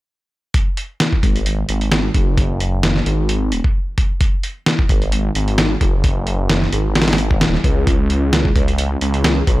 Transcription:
0.54 kick, closed hi-hat
0.77 closed hi-hat
1.00 snare, closed hi-hat
1.13 kick
1.23 G#1, kick, closed hi-hat
1.36 closed hi-hat
1.46 closed hi-hat
1.69 G#1, closed hi-hat
1.81 closed hi-hat
1.92 snare, closed hi-hat
2.14 F#1, kick, closed hi-hat
2.38 kick, closed hi-hat
2.60 closed hi-hat
2.83 snare, closed hi-hat
2.96 snare
3.06 G#1, closed hi-hat
3.29 closed hi-hat
3.52 D#1, closed hi-hat
3.64 kick
3.98 kick, closed hi-hat
4.21 kick, closed hi-hat
4.43 closed hi-hat
4.66 snare, closed hi-hat
4.79 kick
4.89 G#1, kick, closed hi-hat
5.02 closed hi-hat
5.12 closed hi-hat
5.35 G#1, closed hi-hat
5.48 closed hi-hat
5.58 snare, closed hi-hat
5.81 F#1, kick, closed hi-hat
6.04 kick, closed hi-hat
6.27 closed hi-hat
6.50 snare, closed hi-hat
6.62 snare
6.72 G#1, closed hi-hat
6.95 G#1, snare, closed hi-hat
7.02 snare, closed hi-hat
7.08 snare, closed hi-hat
7.13 snare, closed hi-hat
7.18 closed hi-hat
7.31 kick
7.41 D#1, snare, closed hi-hat
7.54 snare
7.64 C#2, kick, closed hi-hat
7.87 kick, closed hi-hat
8.10 closed hi-hat
8.33 snare, closed hi-hat
8.45 kick
8.56 C#2, kick, closed hi-hat
8.68 closed hi-hat
8.78 closed hi-hat
9.01 C#2, closed hi-hat
9.14 closed hi-hat
9.24 snare, closed hi-hat
9.47 B1, kick, closed hi-hat

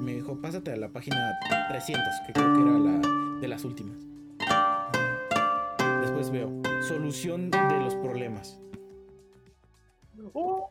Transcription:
Already playing: D3 D5
1.11 G5
1.42 A#5 C6
1.50 F5 G5
1.94 G5
2.35 D3 D5
3.03 D5
4.40 A#5 C6
4.47 D5 F5 G5
4.94 C5
5.31 F5
5.36 D5
5.79 C3 C5
6.64 C5
7.53 G3 G4

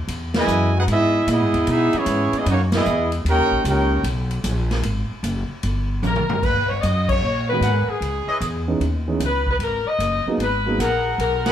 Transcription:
0.08 E2, ride
0.34 B2 E3 E4 D#5, snare, ride
0.38 G#3 B4 G#5
0.47 F#2, hi-hat pedal
0.76 D#4 F#4 G#4 B4 F#5
0.87 G#2 G#3 B3 E5, ride
0.91 B3 E4 G#4 D#5
1.27 A#2 G#3 B3 E4, hi-hat pedal, ride
1.31 B3 E4 G#4 D#5
1.40 G#2
1.54 E2, ride
1.67 B2 G#3 B3 D#4 E4 G#4, ride
1.71 B3 E5
1.93 E3 G#3 C#4, muted upright bass stroke, ride
1.98 B3 E4 G#4 C#5
2.06 G#2, hi-hat pedal, ride
2.33 muted upright bass stroke, ride
2.37 G#3 B3 D#4 E4 G#4 D#5
2.46 F#2 C#4, ride
2.50 A#3 D#4 F#4 C#5
2.72 G#3 B3 E4, snare, ride
2.76 B3 E4 G#4 D#5
2.85 E2, hi-hat pedal
3.12 ride
3.25 D#2 A#3 C#4 G4 G5, ride
3.29 D#4 A#4 C#5
3.38 C#2
3.51 A#1
3.64 C#2 A#3 C#4 G4, hi-hat pedal, ride
3.69 D#4 A#4 C#5 G5
4.03 B1, ride
4.31 ride
4.44 A#1, hi-hat pedal, ride
4.71 snare, ride
4.83 G#1, ride
5.09 muted upright bass stroke
5.23 F#1, hi-hat pedal, ride
5.49 muted upright bass stroke
5.63 G1, ride
6.02 A#1 A#4, hi-hat pedal, high tom
6.16 mid tom
6.29 muted upright bass stroke, floor tom
6.42 D#2 B4, kick, crash
6.57 B1
6.69 G#1 C#5
6.82 F#2 D#5, hi-hat pedal, ride
7.09 C#5, kick, crash
7.23 A#2
7.49 D#3 G#3 A#3 B3 F#4 B4
7.61 G#2 G#4 A#4 B4 F#5, hi-hat pedal, ride
7.88 G#4, muted upright bass stroke
8.01 C#2, ride
8.27 E4 B4 C#5 D#5, muted upright bass stroke
8.41 E2, hi-hat pedal, ride
8.68 E3 B3 C#4 D#4 G#4
8.80 D#2, ride
9.08 E3 B3 C#4 D#4 G#4
9.20 C#2, hi-hat pedal, ride
9.26 B4
9.47 kick
9.51 B4
9.59 G#1, ride
9.63 A#4
9.85 D#5, muted upright bass stroke
9.99 F#1, hi-hat pedal, ride
10.26 F#3 A#3 B3 D#4 G#4, muted upright bass stroke
10.38 G#1, ride
10.43 B4
10.66 F#3 A#3 B3 D#4 G#4
10.78 A#1 B3 G#4 A#4 F#5, hi-hat pedal, ride
11.18 B1 A#4, ride
11.45 G#4 A#4 B4 F#5, snare, ride

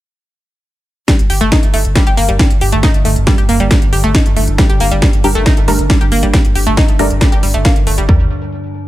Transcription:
1.08 G2 D3 G3, kick, snare, closed hi-hat
1.19 G1, closed hi-hat
1.30 G1 G4, open hi-hat
1.41 G1 A3, closed hi-hat
1.52 D#4, kick, snare, closed hi-hat
1.63 G1, closed hi-hat
1.74 G1 A3, open hi-hat
1.85 G1, closed hi-hat
1.95 G3, kick, snare, closed hi-hat
2.07 G1 G4, closed hi-hat
2.17 G1 A#3, open hi-hat
2.29 G1 G3, closed hi-hat
2.39 G3, kick, snare, closed hi-hat
2.50 G1, closed hi-hat
2.61 G1 G4, open hi-hat
2.72 G1 A3, closed hi-hat
2.83 D#4, kick, snare, closed hi-hat
2.94 G1, closed hi-hat
3.05 G1 A3, open hi-hat
3.16 G1, closed hi-hat
3.27 G3, kick, snare, closed hi-hat
3.38 G1 G4, closed hi-hat
3.49 G1 A#3, open hi-hat
3.60 G1 G3, closed hi-hat
3.71 G3, kick, snare, closed hi-hat
3.82 G1, closed hi-hat
3.93 G1 G4, open hi-hat
4.04 G1 A3, closed hi-hat
4.15 D#4, kick, snare, closed hi-hat
4.26 G1, closed hi-hat
4.36 G1 A3, open hi-hat
4.48 G1, closed hi-hat
4.58 G3, kick, snare, closed hi-hat
4.69 G1 G4, closed hi-hat
4.80 G1 A#3, open hi-hat
4.91 G1 G3, closed hi-hat
5.02 G3, kick, snare, closed hi-hat
5.13 G1, closed hi-hat
5.24 G1 G3 D4 G4 A#4, open hi-hat
5.35 G1 A3, closed hi-hat
5.46 D#4, kick, snare, closed hi-hat
5.57 G1, closed hi-hat
5.68 G1 G3 A3 D4 A#4, open hi-hat
5.79 G1, closed hi-hat
5.90 G3, kick, snare, closed hi-hat
6.01 G1 G4, closed hi-hat
6.12 G1 A#3, open hi-hat
6.23 G1 G3, closed hi-hat
6.33 G3, kick, snare, closed hi-hat
6.45 G1, closed hi-hat
6.55 G1 G4, open hi-hat
6.67 G1 A3, closed hi-hat
6.77 D#4, kick, snare, closed hi-hat
6.88 G1, closed hi-hat
6.99 G1 G3 A3 D4 A#4, open hi-hat
7.10 G1, closed hi-hat
7.21 G3, kick, snare, closed hi-hat
7.32 G1 G4, closed hi-hat
7.43 G1 G3, open hi-hat
7.54 G1 A3, closed hi-hat
7.65 A#3, kick, snare, closed hi-hat
7.76 G1, closed hi-hat
7.87 G1 A3, open hi-hat
7.98 G1 G3, closed hi-hat
8.09 G1 G3 D4 A#4, kick, floor tom

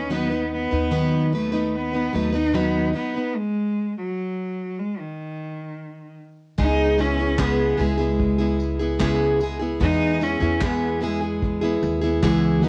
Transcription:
Already playing: D#2 C#4 B4
0.10 D#3 F#3 B3 D#4 B4
0.30 B3 D#4 B4
0.53 B3
0.71 D#2 B3 D#4 B4
0.91 D#3 F#3 B3 D#4 B4
1.32 F#3 A3 B3 D#4 B4
1.52 B3 D#4 B4
1.75 B3
1.93 B3 D#4 B4
2.13 D#2 F#3 A3 B3 D#4 B4
2.32 B3 D#4 B4
2.53 D#3 F#3 B3 D#4 B4
2.93 F#3 B3 D#4 B4
3.14 B3 D#4 B4
3.36 G#3
3.98 F#3
4.79 G#3
4.99 D#3
6.58 C#2 C#3 G#3 B3 D#4 G#4, kick
6.98 G#3 B3 C#4 E4 G#4, tambourine
7.18 B3 E4 G#4
7.38 C#3 G#3 B3 E4 G#4, kick, clap
7.77 C#2 G#3 B3 E4 G#4, tambourine
7.98 B3 E4 G#4
8.20 kick
8.38 B3 E4 G#4
8.60 tambourine
8.79 B3 E4 G#4
8.99 C#3 G#3 B3 E4 G#4, kick, clap
9.40 G#3 B3 E4 G#4, tambourine
9.59 B3 E4 G#4
9.80 E2 E3 G#3 B3 D#4 G#4, kick
10.20 G#3 B3 C#4 E4 G#4, tambourine
10.40 E2 B3 E4 G#4
10.61 E3 G#3 B3 E4 G#4, kick, clap
11.01 G#3 B3 E4 G#4, tambourine
11.05 G#3
11.21 B3 E4 G#4
11.42 kick
11.61 B3 E4 G#4
11.83 D#2, tambourine
12.02 B3 E4 G#4
12.23 C#2 E3 G#3 B3 E4 G#4, kick, clap
12.62 D#2 F#3 B3 D#4 B4, tambourine

